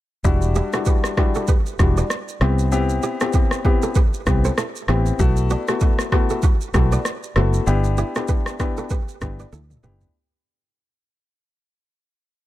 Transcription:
0.24 E1 G3 D4 E4 F#4, kick, shaker
0.42 shaker
0.55 E4 G4, shaker
0.73 G3 D4 E4 F#4 A4, cross-stick, shaker
0.85 G4 B4, kick, shaker
1.04 cross-stick, shaker
1.17 G3 D4 E4 F#4 G4 B4, kick, cross-stick
1.35 F#4 A4, shaker
1.47 G4 B4, kick, shaker
1.66 shaker
1.79 E1 G3 D4 E4 F#4 G4 B4, kick, cross-stick, shaker
1.97 B4 D5, shaker
2.10 cross-stick, shaker
2.28 shaker
2.41 C2 B3 C4 E4 G4 C5 E5, cross-stick
2.59 shaker
2.72 B3 C4 E4 G4, shaker
2.89 shaker
3.02 E4 G4, shaker
3.20 B3 C4 E4 F#4 G4 A4, cross-stick, shaker
3.33 G4 B4, kick, shaker
3.51 cross-stick, shaker
3.64 B3 C4 E4 G4 B4, kick
3.82 F#4 A4, shaker
3.95 G4 B4, kick, shaker
4.14 shaker
4.26 C2 B3 C4 E4 G4 B4, kick, cross-stick, shaker
4.44 A4 C5, shaker
4.58 E4 A4, cross-stick, shaker
4.76 shaker
4.88 A1 B3 C4 E4 G4 B4, cross-stick
5.06 shaker
5.19 B1 A3 B3 E4 F#4, kick, shaker
5.36 shaker
5.50 D4 F#4, shaker
5.68 A3 B3 E4 F#4 A4, cross-stick, shaker
5.80 F#4 B4, kick, shaker
5.99 cross-stick, shaker
6.12 A3 B3 E4 F#4 G4 B4, kick, cross-stick
6.30 F#4 A4, shaker
6.42 F#4 B4, kick, shaker
6.61 shaker
6.74 B1 A3 B3 E4 F#4 G4 B4, kick, cross-stick, shaker
6.92 B4 D5, shaker
7.05 cross-stick, shaker
7.23 shaker
7.36 F#1 A3 B3 E4 F#4 C5 E5, cross-stick
7.53 shaker
7.67 G1 B3 D4 E4 G4, shaker
7.84 shaker
7.97 E4 G4, shaker
8.15 B3 D4 E4 F#4 G4 A4, cross-stick, shaker
8.28 G4 B4, kick, shaker
8.46 cross-stick, shaker
8.59 B3 D4 E4 G4 B4, kick, cross-stick, shaker
8.77 F#4 A4, shaker
8.90 G4 B4, kick, shaker
9.08 shaker
9.21 G1 B3 D4 E4 G4 B4, kick, cross-stick, shaker
9.39 B4 D5, shaker
9.52 D2 E4 A4, high tom, shaker
9.70 mid tom, shaker
9.83 F#1 B3 D4 E4 G4 B4, mid tom, shaker
10.01 floor tom, shaker

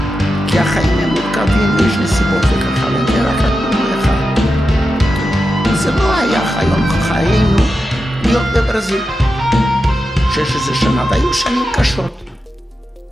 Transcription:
Already playing: G2 D3 D4 F4 G4 B4
0.19 G2 D3, ride
0.51 G1 G2 E3 B5, snare, ride
0.84 G2 E3, kick, ride
1.16 G2 D3, ride
1.47 G2 D3 F5, kick, ride
1.79 G2 E3, snare, ride
2.11 G2 E3 F5, kick, ride
2.43 C2 C3 G3 C4 D#4 G4 A#4 D#5, kick, ride
2.76 C3 G3, ride
3.07 C2 C3 A3, snare, ride
3.39 C3 A3, kick, ride
3.72 C3 G3, ride
4.03 C3 G3, kick, ride
4.36 D2 C3 A3, snare, ride
4.68 C3 A3, kick, ride
4.99 G1 G2 D3 D#4 F#4 G#4 C5 B5, kick, ride
5.17 D3 F4 B4, snare
5.22 G4
5.32 G2 D3, ride
5.65 G1 G2 E3 F5, snare, ride
5.97 G2 E3 F5, kick, ride
6.28 G2 D3 G5, snare
6.60 F1 G2 D3, high tom
6.78 high tom
6.92 G1 G2 E3, mid tom
7.25 B1 G2 E3 D#5, floor tom
7.42 floor tom
7.58 C2, kick, crash
7.76 snare
7.91 C3, snare, ride
8.24 C2, snare, ride
8.28 F5
8.55 kick, ride
8.89 D#5, ride
9.09 C5
9.20 C3 G4, kick, ride
9.40 A#4
9.52 C2, snare, ride
9.84 kick, ride
9.89 C5
10.16 C2, kick, ride
10.34 snare
10.49 C3, ride
10.81 C2, snare, ride
11.13 kick, ride
11.46 ride
11.78 C3, kick, ride

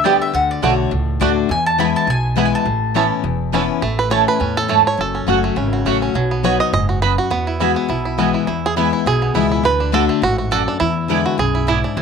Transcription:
Already playing: D2
0.04 D3 G3 B3 D4 G4 D5 G5
0.22 E5
0.33 D2 D3 F#5
0.51 D5
0.62 B1 D3 A3 D4 F#4 C#5 D5 F#5
0.91 C#2 A2
1.20 D2 D3 A3 D4 F#4 D5 F#5
1.49 E2 G#5
1.66 A5
1.78 E3 G#3 B3 E4 B4 G#5 B5
1.96 A5
2.07 B1 B2 G#5
2.36 E3 G#3 B3 E4 B4 G#5
2.45 G#5
2.55 A5
2.65 A1 A2
2.94 E3 A3 B3 C#4 E4 C#5 A5
3.24 E1 E2
3.52 E3 A3 B3 C#4 E4 C#5 A5
3.82 A1 A2 A3
3.99 B4
4.10 E3 A3 C#4 E4 C#5 A5
4.28 B4
4.40 E2 A2 C#4
4.57 A4
4.68 G#2 A3 E4 C#5 A5
4.87 C#5
4.98 F#1 F#2 A4
5.15 C#4
5.27 F#1 F#3 A3 C#4 F#4 C#5 F#5
5.44 A3
5.56 G#1 C#3 C#4
5.73 F#4
5.85 A1 F#3 A3 C#4 F#4 C#5 F#5
6.02 C#4
6.14 B1 B2 F#3
6.31 B3
6.43 F#3 B3 D#4 F#4 C#5 D#5 B5
6.60 D#5
6.73 F#1 G#2 D#5
6.89 F#4
7.02 F#2 B3 F#4 B4 D#5 B5
7.18 F#4
7.30 E2 B3
7.47 E4
7.60 E3 G#3 B3 E4 F#4 E5 G#5
7.76 B3
7.89 B1 B2 E4
8.05 E4
8.18 E3 G#3 B3 F#4 E5 G#5
8.34 E4
8.47 E2 E4
8.66 G#4
8.76 E3 G#3 B3 E4 B4 G#5
8.93 E4
9.06 B1 B2 G#4
9.22 B3
9.34 C#2 E3 G#3 B3 E4 B4 G#5
9.51 E4
9.63 D2 D3 B4
9.80 D4
9.92 D3 A3 D4 F#4 A4 D5 F#5
10.09 A3
10.22 A1 G#2 F#4
10.38 F#4
10.51 F#2 A3 F#4 A4 D5 F#5
10.68 D4
10.80 E2 E4
11.08 D3 G#3 B3 E4 D5 G#5
11.26 F#4
11.38 B1 F#2 G#4
11.55 E4
11.67 G#2 B3 E4 D5 G#5
11.84 D4
11.97 A1 A2 E3

